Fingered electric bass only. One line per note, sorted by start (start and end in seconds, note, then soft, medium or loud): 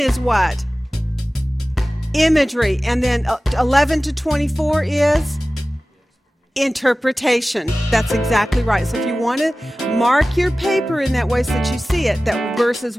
0.09 0.83 B1 loud
0.93 1.30 A1 loud
1.35 1.72 C2 medium
1.78 2.36 A1 medium
2.62 2.99 C2 medium
3.04 3.26 B1 medium
3.47 4.21 C2 medium
4.31 4.68 D2 loud
4.73 5.10 F#2 medium
5.15 5.74 D2 medium
7.68 8.05 A1 loud
8.12 8.33 A1 loud
8.53 8.90 A1 medium
10.22 10.59 C2 loud
11.07 11.43 D2 loud
11.49 11.70 D2 loud
11.90 12.27 D2 medium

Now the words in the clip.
is what? Imagery. And then uh, 11 to 24 is? Interpretation. That's exactly right. So if you want to mark your paper in that way so that you see it, that verses